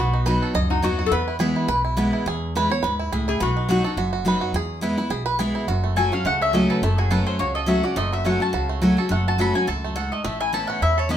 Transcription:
Already playing: upright bass B1, steel-string acoustic guitar B2, five-string banjo D#4 F#4
0.00 five-string banjo B3, resonator guitar played with a steel bar F#4
0.13 five-string banjo D#4
0.26 steel-string acoustic guitar F#3 B3 D#4 F#4, five-string banjo B4
0.42 five-string banjo A4
0.54 upright bass C#2, steel-string acoustic guitar F#2, five-string banjo D#5
0.70 resonator guitar played with a steel bar D#4, five-string banjo F#4
0.82 upright bass D#2, steel-string acoustic guitar F#3 B3 D#4 F#4, five-string banjo D#4, resonator guitar played with a steel bar F#4
0.99 five-string banjo F#4
1.06 resonator guitar played with a steel bar A4
1.11 upright bass E2, steel-string acoustic guitar E2, five-string banjo B3, resonator guitar played with a steel bar B4
1.28 five-string banjo E4
1.39 steel-string acoustic guitar E3 G#3 B3 E4, five-string banjo G#4
1.56 five-string banjo E4
1.68 upright bass B1, steel-string acoustic guitar B2, five-string banjo B4
1.85 five-string banjo E4
1.97 steel-string acoustic guitar E3 G#3 B3 E4, five-string banjo B3
2.13 five-string banjo E4
2.26 upright bass E2, steel-string acoustic guitar E2, five-string banjo G#4
2.55 steel-string acoustic guitar E3 G#3 B3 E4, five-string banjo B4
2.70 steel-string acoustic guitar B3 E4, five-string banjo C#5
2.83 upright bass D#2, steel-string acoustic guitar G#2, five-string banjo B4
2.99 five-string banjo E4
3.12 upright bass C#2, steel-string acoustic guitar A2, five-string banjo G#4
3.28 five-string banjo E4, resonator guitar played with a steel bar G#4
3.40 upright bass B1, steel-string acoustic guitar B2, five-string banjo B3, resonator guitar played with a steel bar F#4
3.57 five-string banjo D#4
3.69 steel-string acoustic guitar F#3 B3 D#4 F#4, five-string banjo F#4, resonator guitar played with a steel bar F#4
3.84 steel-string acoustic guitar D#4 F#4, five-string banjo A4
3.97 upright bass F#1, steel-string acoustic guitar F#2, five-string banjo F#4
4.13 five-string banjo F#4
4.25 steel-string acoustic guitar F#3 B3 D#4 F#4, five-string banjo B4
4.41 five-string banjo F#4
4.53 upright bass E2, steel-string acoustic guitar E2, five-string banjo G#4
4.81 steel-string acoustic guitar E3 G#3 B3 E4, five-string banjo E4
4.97 steel-string acoustic guitar B3 E4, five-string banjo E4
5.10 upright bass B1, steel-string acoustic guitar B2, five-string banjo G#4
5.26 five-string banjo B4
5.39 steel-string acoustic guitar E3 G#3 B3 E4, five-string banjo G#4
5.55 five-string banjo E4
5.67 upright bass F#1, steel-string acoustic guitar F#2, five-string banjo F#4
5.84 five-string banjo A3
5.96 steel-string acoustic guitar F#3 A3 C#4 F#4, five-string banjo A4, mandolin G#5
6.12 five-string banjo C#4, steel-string acoustic guitar C#4 F#4, mandolin F5
6.25 upright bass C#2, steel-string acoustic guitar C#3, five-string banjo A3, mandolin F#5
6.41 five-string banjo C#4, mandolin E5
6.53 steel-string acoustic guitar F#3 A3 C#4 F#4, five-string banjo F#4, mandolin D#5
6.70 five-string banjo A4, mandolin B4
6.82 upright bass F#1, steel-string acoustic guitar F#2, five-string banjo A3, mandolin A4
6.98 five-string banjo F#4, mandolin G#4
7.10 steel-string acoustic guitar F#3 A3 C#4 F#4, five-string banjo A4, mandolin B4
7.27 five-string banjo C#4, mandolin C5
7.39 upright bass C#2, steel-string acoustic guitar C#3, five-string banjo F#4, mandolin C#5
7.55 five-string banjo A4, mandolin D#5
7.66 steel-string acoustic guitar F#3 A3 C#4 F#4, five-string banjo C#4, mandolin E5
7.83 steel-string acoustic guitar C#4 F#4, five-string banjo F#4, mandolin D5
7.96 upright bass F#1, steel-string acoustic guitar F#2, five-string banjo A3, mandolin D#5
8.12 five-string banjo F#4, mandolin E5
8.24 steel-string acoustic guitar F#3 A3 C#4 F#4, five-string banjo A3, mandolin F#5
8.40 five-string banjo C#4, steel-string acoustic guitar C#4 F#4, mandolin A5
8.53 upright bass C#2, steel-string acoustic guitar C#3, five-string banjo F#4
8.69 five-string banjo A3
8.82 steel-string acoustic guitar F#3 A3 C#4 F#4, five-string banjo F#4
8.97 steel-string acoustic guitar C#4 F#4, five-string banjo A4
9.09 upright bass F#1, steel-string acoustic guitar F#2, five-string banjo A3, mandolin F#5
9.28 five-string banjo F#4, mandolin A5
9.38 steel-string acoustic guitar F#3 A3 C#4 F#4, five-string banjo A4, mandolin B5
9.54 steel-string acoustic guitar C#4 F#4, five-string banjo F#4, mandolin G#5
9.67 upright bass C#2, steel-string acoustic guitar F#2, five-string banjo A4, mandolin A5
9.84 five-string banjo A3
9.96 steel-string acoustic guitar G#2, five-string banjo A4, mandolin F#5
10.12 five-string banjo A3, mandolin D#5
10.24 upright bass A1, steel-string acoustic guitar A2, five-string banjo A3, mandolin E5
10.40 five-string banjo E4, mandolin G#5
10.53 steel-string acoustic guitar E3 B3 C#4 E4, five-string banjo A4, mandolin A5
10.67 five-string banjo C#4, mandolin F#5
10.81 upright bass E2, steel-string acoustic guitar E2, five-string banjo E4, mandolin E5
10.98 five-string banjo A4, mandolin C#5
11.09 steel-string acoustic guitar E3 B3 C#4 E4, five-string banjo C#4, mandolin D#5

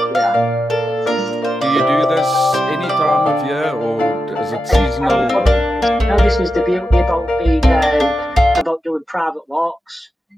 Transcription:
Already playing: nylon-string guitar A#2 A#3 D4 F4, charango A#4 D5
0.00 charango F5
0.15 charango D5 F5, mandolin F5
0.34 nylon-string guitar A#2, charango A#4 D5 F5
0.69 mandolin A4, charango A#4 D5 F5
0.88 charango D5 F5
1.05 nylon-string guitar A#3 D4 F4, charango A#4 D5 F5, mandolin A#4
1.42 charango A#4 D5 F5, mandolin C5
1.61 mandolin D5, charango D5 F5
1.79 nylon-string guitar C3, charango E4 G4 C5 E5 G5
2.16 charango E4 C5 E5 G5, mandolin D5
2.34 charango E4 C5 G5
2.52 nylon-string guitar G3 C4 E4, charango E4 G4 C5 E5 G5, mandolin C5
2.83 mandolin F5
2.88 charango E4 C5 E5 G5, mandolin D5
3.07 charango E4 C5 G5
3.26 nylon-string guitar D3, charango A4 D5 F5
3.62 charango A4 D5 F5
3.81 charango D5 F5
3.99 nylon-string guitar A3 D4 F4, charango A4 D5 F5
4.35 charango A4 D5 F5
4.54 charango D5 F5
4.71 mandolin D4, charango A#4 D5 F5, bombo low
5.08 mandolin A#3, charango A#4 D5 F5
5.27 mandolin C4, charango D5 F5
5.45 mandolin D4, charango A#4 D5 F5, bombo low
5.82 mandolin A#3, charango A#4 D5 F5
6.00 mandolin A3, charango D5 F5, bombo low
6.18 mandolin A#3, charango A#4 D5 F5, bombo low
6.55 charango A#4 D5 F5
6.74 charango D5 F5
6.91 charango A#4 D5 F5, bombo low
7.28 charango A#4 D5 F5
7.45 charango D5 F5, bombo low
7.63 mandolin C4, charango A4 D5 F5, bombo low
7.82 mandolin D4
8.00 mandolin D4, charango A4 D5 F5
8.18 charango D5 F5
8.36 mandolin F4, charango A4 D5 F5, bombo low
8.55 mandolin F4

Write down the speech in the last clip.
Yeah. Do you do this any time of year, or is it seasonal? Or no, this is the beauty about being um, about doing private walks.